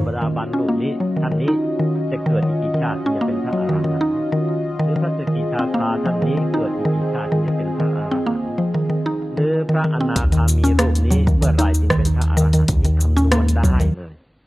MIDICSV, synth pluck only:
0, 0, Header, 1, 2, 480
1, 0, Start_track
1, 0, Tempo, 631579
1, 43, Time_signature, 4, 2, 24, 8
1, 10597, End_track
2, 0, Start_track
2, 0, Title_t, "Synth pluck"
2, 0, Program_c, 0, 84
2, 166, Note_on_c, 0, 51, 65
2, 276, Note_off_c, 0, 51, 0
2, 406, Note_on_c, 0, 61, 90
2, 510, Note_off_c, 0, 61, 0
2, 521, Note_on_c, 0, 58, 91
2, 750, Note_off_c, 0, 58, 0
2, 762, Note_on_c, 0, 54, 69
2, 881, Note_off_c, 0, 54, 0
2, 886, Note_on_c, 0, 51, 72
2, 990, Note_off_c, 0, 51, 0
2, 1000, Note_on_c, 0, 51, 75
2, 1072, Note_off_c, 0, 51, 0
2, 1123, Note_on_c, 0, 63, 85
2, 1353, Note_off_c, 0, 63, 0
2, 1364, Note_on_c, 0, 51, 85
2, 1709, Note_off_c, 0, 51, 0
2, 1718, Note_on_c, 0, 51, 98
2, 1832, Note_off_c, 0, 51, 0
2, 1843, Note_on_c, 0, 51, 76
2, 2073, Note_off_c, 0, 51, 0
2, 2084, Note_on_c, 0, 51, 67
2, 2195, Note_off_c, 0, 51, 0
2, 2326, Note_on_c, 0, 61, 91
2, 2430, Note_off_c, 0, 61, 0
2, 2441, Note_on_c, 0, 58, 97
2, 2670, Note_off_c, 0, 58, 0
2, 2680, Note_on_c, 0, 54, 64
2, 2800, Note_off_c, 0, 54, 0
2, 2805, Note_on_c, 0, 51, 72
2, 2910, Note_off_c, 0, 51, 0
2, 2919, Note_on_c, 0, 51, 72
2, 2992, Note_off_c, 0, 51, 0
2, 3046, Note_on_c, 0, 63, 87
2, 3274, Note_off_c, 0, 63, 0
2, 3285, Note_on_c, 0, 51, 93
2, 3630, Note_off_c, 0, 51, 0
2, 3643, Note_on_c, 0, 51, 101
2, 3755, Note_off_c, 0, 51, 0
2, 3768, Note_on_c, 0, 51, 74
2, 3883, Note_off_c, 0, 51, 0
2, 4007, Note_on_c, 0, 51, 72
2, 4117, Note_off_c, 0, 51, 0
2, 4248, Note_on_c, 0, 60, 89
2, 4351, Note_off_c, 0, 60, 0
2, 4363, Note_on_c, 0, 58, 92
2, 4591, Note_off_c, 0, 58, 0
2, 4603, Note_on_c, 0, 53, 68
2, 4721, Note_off_c, 0, 53, 0
2, 4728, Note_on_c, 0, 51, 73
2, 4831, Note_off_c, 0, 51, 0
2, 4844, Note_on_c, 0, 51, 75
2, 4914, Note_off_c, 0, 51, 0
2, 4969, Note_on_c, 0, 63, 84
2, 5196, Note_off_c, 0, 63, 0
2, 5207, Note_on_c, 0, 51, 95
2, 5551, Note_off_c, 0, 51, 0
2, 5562, Note_on_c, 0, 51, 96
2, 5675, Note_off_c, 0, 51, 0
2, 5685, Note_on_c, 0, 51, 75
2, 5914, Note_off_c, 0, 51, 0
2, 5926, Note_on_c, 0, 51, 71
2, 6036, Note_off_c, 0, 51, 0
2, 6167, Note_on_c, 0, 60, 90
2, 6271, Note_off_c, 0, 60, 0
2, 6281, Note_on_c, 0, 58, 94
2, 6510, Note_off_c, 0, 58, 0
2, 6522, Note_on_c, 0, 53, 71
2, 6640, Note_off_c, 0, 53, 0
2, 6646, Note_on_c, 0, 51, 71
2, 6750, Note_off_c, 0, 51, 0
2, 6761, Note_on_c, 0, 51, 74
2, 6833, Note_off_c, 0, 51, 0
2, 6885, Note_on_c, 0, 63, 86
2, 6990, Note_off_c, 0, 63, 0
2, 7124, Note_on_c, 0, 51, 72
2, 7229, Note_off_c, 0, 51, 0
2, 7364, Note_on_c, 0, 51, 75
2, 7470, Note_off_c, 0, 51, 0
2, 7479, Note_on_c, 0, 51, 75
2, 7599, Note_off_c, 0, 51, 0
2, 7604, Note_on_c, 0, 60, 75
2, 7709, Note_off_c, 0, 60, 0
2, 7845, Note_on_c, 0, 51, 73
2, 7955, Note_off_c, 0, 51, 0
2, 8084, Note_on_c, 0, 61, 95
2, 8189, Note_off_c, 0, 61, 0
2, 8200, Note_on_c, 0, 58, 98
2, 8429, Note_off_c, 0, 58, 0
2, 8439, Note_on_c, 0, 54, 73
2, 8559, Note_off_c, 0, 54, 0
2, 8565, Note_on_c, 0, 51, 81
2, 8670, Note_off_c, 0, 51, 0
2, 8681, Note_on_c, 0, 51, 83
2, 8753, Note_off_c, 0, 51, 0
2, 8805, Note_on_c, 0, 63, 94
2, 9033, Note_off_c, 0, 63, 0
2, 9045, Note_on_c, 0, 51, 98
2, 9390, Note_off_c, 0, 51, 0
2, 9400, Note_on_c, 0, 51, 105
2, 9513, Note_off_c, 0, 51, 0
2, 9526, Note_on_c, 0, 51, 84
2, 9754, Note_off_c, 0, 51, 0
2, 9766, Note_on_c, 0, 51, 71
2, 9876, Note_off_c, 0, 51, 0
2, 10006, Note_on_c, 0, 61, 97
2, 10110, Note_off_c, 0, 61, 0
2, 10121, Note_on_c, 0, 58, 107
2, 10350, Note_off_c, 0, 58, 0
2, 10362, Note_on_c, 0, 54, 76
2, 10481, Note_off_c, 0, 54, 0
2, 10486, Note_on_c, 0, 51, 73
2, 10590, Note_off_c, 0, 51, 0
2, 10597, End_track
0, 0, End_of_file